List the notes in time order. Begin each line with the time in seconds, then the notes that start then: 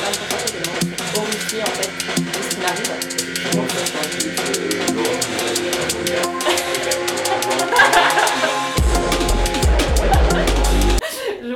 Already playing: F4 C5 G5
0.05 shaker
0.13 snare, closed hi-hat, ride, shaker
0.30 snare, closed hi-hat, ride
0.38 ride, shaker
0.47 closed hi-hat, ride, shaker
0.64 A#5, closed hi-hat, ride
0.73 snare
0.81 F3 C4 F4, closed hi-hat, ride, shaker
0.98 snare, closed hi-hat, open hi-hat
1.06 snare, shaker
1.15 closed hi-hat, ride, shaker
1.24 snare
1.32 closed hi-hat, ride
1.41 ride, shaker
1.49 closed hi-hat, ride, shaker
1.66 snare, closed hi-hat, ride
1.75 shaker
1.83 closed hi-hat, ride, shaker
2.00 closed hi-hat, ride
2.08 snare
2.17 F3 C4 F4, closed hi-hat, ride, shaker
2.25 snare
2.33 snare, closed hi-hat, ride
2.42 shaker
2.51 closed hi-hat, ride, shaker
2.59 snare
2.67 closed hi-hat, ride
2.76 shaker
2.84 snare, closed hi-hat, ride, shaker
3.02 closed hi-hat
3.10 shaker
3.18 closed hi-hat, ride, shaker
3.36 G5, closed hi-hat, ride, riser
3.44 snare
3.52 F3 C4 F4, closed hi-hat, ride, shaker
3.69 snare, closed hi-hat, open hi-hat
3.78 snare, shaker
3.86 closed hi-hat, ride, shaker
3.94 snare
4.03 closed hi-hat, ride
4.11 ride, shaker
4.20 closed hi-hat, ride, shaker
4.37 snare, closed hi-hat, ride
4.46 shaker
4.54 closed hi-hat, ride, shaker
4.71 closed hi-hat, ride
4.80 snare
4.88 F3 C4 F4, closed hi-hat, ride, shaker
4.96 snare
5.05 snare, closed hi-hat, ride
5.13 shaker
5.22 snare, closed hi-hat, open hi-hat, shaker
5.30 snare
5.39 snare, closed hi-hat, open hi-hat
5.47 shaker
5.56 snare, closed hi-hat, ride, shaker
5.73 snare, closed hi-hat, ride
5.81 ride, shaker
5.89 closed hi-hat, ride, shaker
6.07 G#5, closed hi-hat, ride
6.15 snare
6.24 F3 C4 F4, closed hi-hat, ride, shaker
6.41 snare, closed hi-hat, open hi-hat
6.49 snare, shaker
6.58 closed hi-hat, ride, shaker
6.66 snare
6.75 closed hi-hat, ride
6.83 ride, shaker
6.92 closed hi-hat, ride, shaker
7.08 snare, closed hi-hat, ride
7.17 shaker
7.25 snare, closed hi-hat, ride, shaker
7.42 closed hi-hat, ride, noise sweep
7.51 snare, ride, shaker
7.59 F3 C4 F4, closed hi-hat, shaker
7.68 ride
7.76 snare, closed hi-hat, ride
7.85 shaker
7.93 closed hi-hat, ride, shaker
8.02 snare
8.10 snare, closed hi-hat, open hi-hat
8.19 snare, open hi-hat, shaker
8.27 snare, closed hi-hat, open hi-hat, shaker
8.35 snare, open hi-hat
8.77 F1 F4 G4 G#4, kick, closed hi-hat, crash, ride, impact
8.86 snare
8.95 F3 C4 F4, closed hi-hat, ride, shaker
9.12 snare, closed hi-hat, open hi-hat
9.20 snare, shaker
9.29 F1, closed hi-hat, ride, shaker
9.37 snare
9.46 closed hi-hat, ride
9.54 snare, ride, shaker
9.63 F1, kick, closed hi-hat, ride, shaker
9.79 snare, closed hi-hat, ride
9.88 kick, shaker
9.96 closed hi-hat, ride, shaker
10.14 kick, closed hi-hat, ride
10.22 snare
10.30 F3 C4 F4, closed hi-hat, ride, shaker
10.39 snare
10.47 G1, snare, closed hi-hat, ride
10.56 snare, shaker
10.64 snare, open hi-hat, shaker
10.74 snare
10.81 snare, closed hi-hat, open hi-hat
10.90 snare, shaker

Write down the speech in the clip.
pas me concentrer tellement je serais horrifiée en fait de ce qui m'arrive. J'aimerais certain que tu sais, euh, l'horreur ne peut pas durer H24 et l'ennui euh, tue euh.